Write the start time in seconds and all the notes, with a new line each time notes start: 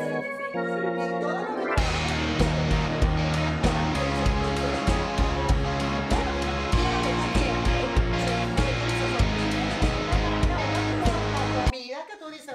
Already playing: D#3 G#3 B3 C#5
0.54 F3 A#3 C#4 A#4
0.86 A#4
1.43 B3 C4
1.48 D4 E4
1.54 F4 G4
1.59 A4 B4
1.65 C5 D5
1.71 E5 F5
1.76 D#2 A#2 D#3 F#3 A#3 D#4 F#4 A#4 D#5, kick, crash
1.94 D#3 F#3 A#3 D#4, snare
2.08 ride
2.39 D#2 A#2 D#3 F#3 A#3 D#4, kick, snare, ride
2.71 D#2 A#2 D#3 F#3 A#3 D#4, kick, ride
2.86 muted overdriven electric guitar stroke
3.02 D#2, kick, ride
3.17 D#3 F#3 A#3 D#4
3.33 D#3 F#3 A#3 D#4, ride
3.49 muted overdriven electric guitar stroke
3.63 D#2 A#2 D#3 F#3 A#3 D#4, kick, snare, ride
3.93 C#2 C#3 G#3 C#4 F4 G#4 C#5, ride
4.10 C#4 F4 G#4
4.24 C#3 G#3 C#4 F4 G#4, kick, ride
4.41 C#4 F4 G#4, snare
4.56 ride
4.73 snare
4.87 F2 C#3 G#3 C#4 F4 G#4, kick, snare, ride
5.18 C#2 G#3 C#4 F4 G#4, kick, ride
5.35 muted overdriven electric guitar stroke
5.49 C#2, kick, ride
5.65 C#4 F4 G#4
5.80 C#3 G#3 C#4 F4 G#4, ride
5.97 muted overdriven electric guitar stroke
6.10 C#2 C#3 G#3 C#4 F4 G#4, kick, snare, ride
6.42 G#3 C#4 F4 G#4, ride
6.58 C#4 F4 G#4
6.72 A#1 A#2 F3 A#3 C#4 F4 A#4 C#5, kick, crash
6.90 A#3 C#4 F4
7.03 ride
7.20 snare
7.35 A#1 A#2 F3 A#3 C#4 F4, kick, snare, ride
7.65 A#1 A#2 F3 A#3 C#4, kick, ride
7.69 F4
7.83 muted overdriven electric guitar stroke
7.96 A#1, kick, ride
8.13 A#3 C#4 F4
8.27 F3 A#3 C#4 F4, ride
8.43 muted overdriven electric guitar stroke
8.57 A#1 A#2 F3 A#3 C#4 F4, kick, snare, ride
8.88 F3 A#3 C#4 F4, ride
9.04 A#3 C#4 F4
9.19 G#1 G#2 D#3 G#3 B3 D#4 G#4 B4 D#5, kick, ride
9.35 G#3 B3 D#4, snare
9.51 ride
9.69 snare
9.82 B1 G#2 D#3 G#3 B3 D#4, kick, snare, ride
10.11 G#1 G#2 D#3 G#3 B3 D#4, kick, ride
10.27 muted overdriven electric guitar stroke
10.43 G#1, kick, ride
10.59 G#3 B3 D#4
10.75 D#3 G#3 B3 D#4, ride
10.92 muted overdriven electric guitar stroke
11.05 G#1 G#2 D#3 G#3 B3 D#4, kick, snare, ride
11.36 D#3 G#3 B3 D#4, ride
11.52 G#3 B3 D#4
11.65 D#1 D#2 A#2, kick, crash